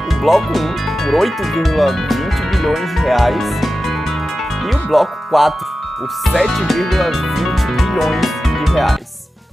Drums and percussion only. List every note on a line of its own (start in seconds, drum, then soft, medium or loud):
0.10 kick medium
0.10 closed hi-hat medium
0.33 closed hi-hat medium
0.54 snare loud
0.54 closed hi-hat medium
0.77 closed hi-hat medium
0.99 closed hi-hat medium
1.21 closed hi-hat medium
1.43 snare soft
1.43 closed hi-hat medium
1.65 kick loud
1.65 closed hi-hat medium
1.88 closed hi-hat medium
2.10 snare loud
2.10 closed hi-hat medium
2.31 kick medium
2.31 closed hi-hat soft
2.53 kick medium
2.53 snare soft
2.53 closed hi-hat medium
2.76 closed hi-hat medium
2.97 kick medium
2.97 closed hi-hat soft
3.19 kick loud
3.19 closed hi-hat medium
3.41 closed hi-hat medium
3.62 snare loud
3.62 closed hi-hat medium
3.84 closed hi-hat medium
4.07 closed hi-hat medium
4.29 closed hi-hat medium
4.50 closed hi-hat medium
4.72 kick medium
4.72 crash medium
6.26 kick loud
6.26 crash loud
6.49 snare soft
6.49 closed hi-hat medium
6.70 snare loud
6.70 closed hi-hat loud
6.92 kick medium
6.92 snare soft
6.92 closed hi-hat medium
7.14 closed hi-hat medium
7.36 snare soft
7.36 closed hi-hat medium
7.57 kick medium
7.57 snare soft
7.57 closed hi-hat medium
7.79 kick loud
7.79 closed hi-hat loud
8.01 snare soft
8.01 closed hi-hat medium
8.23 snare loud
8.23 closed hi-hat medium
8.45 kick medium
8.45 closed hi-hat medium
8.66 kick loud
8.66 closed hi-hat medium
8.89 kick medium
8.89 closed hi-hat medium